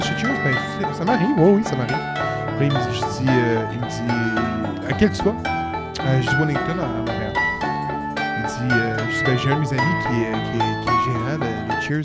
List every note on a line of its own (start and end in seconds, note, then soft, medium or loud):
0.00 1.06 D2 loud
0.00 1.07 G2 medium
0.00 0.27 D3 medium
0.00 0.56 A#3 medium
0.00 0.83 D4 medium
0.00 0.27 G4 medium
0.00 0.29 G4 medium
0.00 0.24 G5 medium
0.24 1.07 D3 medium
0.24 0.55 E5 medium
0.29 0.56 F#4 medium
0.29 1.07 G4 medium
0.52 0.92 D5 medium
0.57 1.08 A#3 medium
0.57 0.83 G4 medium
0.84 1.08 D4 soft
0.84 1.10 A4 medium
1.07 1.36 D2 loud
1.07 2.74 D2 medium
1.07 1.37 F#4 medium
1.07 1.87 A5 medium
1.37 2.15 D2 medium
1.37 1.92 F#4 medium
1.37 1.64 A4 medium
1.66 3.29 D3 medium
1.66 3.25 A3 medium
1.66 1.92 G4 medium
1.89 2.19 F#5 medium
1.93 2.46 F#4 medium
1.93 2.20 A4 medium
2.16 3.24 A1 loud
2.16 2.68 E5 medium
2.20 3.26 D4 medium
2.20 2.47 F#4 medium
2.46 3.28 A2 medium
2.46 2.74 E4 medium
2.46 3.25 F#4 medium
2.70 3.10 D5 medium
2.74 3.01 F#2 medium
2.74 3.01 F#4 medium
3.02 3.29 G2 medium
3.02 3.28 A4 medium
3.26 3.53 A1 loud
3.26 4.65 A2 medium
3.26 3.55 E4 medium
3.26 4.09 A5 medium
3.54 4.33 A1 medium
3.54 4.09 E4 medium
3.54 3.82 A4 medium
3.82 5.42 E3 medium
3.82 5.43 A3 medium
3.82 4.09 G4 medium
4.09 4.24 D4 medium
4.09 4.36 A4 medium
4.09 4.38 F#5 medium
4.24 4.64 E4 medium
4.36 4.62 E2 medium
4.36 5.42 C#4 medium
4.36 4.64 F#4 medium
4.36 5.14 E5 medium
4.64 4.91 E2 medium
4.64 4.88 G2 medium
4.64 4.91 E4 medium
4.64 5.43 E4 medium
4.91 5.16 F#2 medium
4.91 5.18 G2 medium
4.91 5.18 G4 medium
5.18 5.43 E2 medium
5.18 5.45 F#2 medium
5.18 5.46 A4 medium
5.45 5.71 E1 medium
5.45 7.08 E2 medium
5.45 5.72 E4 medium
5.45 6.26 G5 medium
5.72 6.50 E1 medium
5.72 6.26 G4 medium
5.72 6.00 A4 medium
5.99 7.60 E3 medium
5.99 7.64 G3 medium
5.99 6.26 G4 medium
6.27 6.81 G4 medium
6.27 6.54 A4 medium
6.27 6.52 F#5 medium
6.53 7.58 B1 loud
6.53 7.60 B3 medium
6.53 6.81 F#4 medium
6.53 7.06 E5 medium
6.82 7.60 B2 medium
6.82 7.09 E4 medium
6.82 7.60 G4 medium
7.07 7.36 F#2 medium
7.07 7.35 G4 medium
7.07 7.36 D5 medium
7.35 7.62 E2 medium
7.35 7.63 A4 medium
7.35 7.61 B5 medium
7.61 7.88 D2 loud
7.61 9.79 D2 medium
7.61 7.89 F#4 medium
7.61 8.12 A5 medium
7.88 8.66 D2 medium
7.88 8.44 D4 medium
7.88 8.16 A4 medium
8.17 9.79 D3 medium
8.17 9.27 A3 medium
8.17 8.43 G4 medium
8.17 8.69 G5 medium
8.44 8.70 D4 medium
8.44 8.71 A4 medium
8.70 9.75 A1 medium
8.70 8.97 D4 medium
8.70 8.98 F#4 medium
8.70 8.98 F#5 medium
8.98 9.79 A2 medium
8.98 9.52 D4 medium
8.98 9.24 E4 medium
8.98 9.26 E5 medium
9.25 9.81 A3 medium
9.25 9.51 F#4 medium
9.25 9.63 D5 medium
9.52 9.76 D4 medium
9.52 9.78 A4 medium
9.78 10.04 A1 loud
9.78 11.42 A2 medium
9.78 10.33 E3 medium
9.78 10.05 E4 medium
9.78 10.60 B5 loud
9.82 10.34 A3 medium
9.82 10.87 C#4 medium
9.82 10.06 E4 medium
10.05 10.83 A1 medium
10.05 10.61 E4 medium
10.05 10.32 A4 medium
10.33 11.91 E3 medium
10.33 11.91 A3 medium
10.33 10.60 G4 medium
10.60 11.15 E4 medium
10.60 10.87 A4 medium
10.60 10.87 A5 medium
10.86 11.91 E2 loud
10.86 11.91 C#4 medium
10.86 11.14 F#4 medium
10.86 11.71 C#6 loud
11.15 11.91 E2 medium
11.15 11.41 E4 medium
11.15 11.91 E4 medium
11.41 11.69 B2 medium
11.41 11.68 G4 medium
11.69 11.91 C#3 medium
11.69 11.91 A4 medium
11.69 11.91 A5 medium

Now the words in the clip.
chez Cheers? Ben, je dis, ça m'arrive. Oui, oui, ça m'arrive. Puis là, il me dit, je dis, euh, il me dit, à quel tu vas? Euh, je dis Wellington à, à Montréal. Il dit, euh, je dis, ben, j'ai un de mes amis qui est, qui est, qui est gérant de- des Cheers,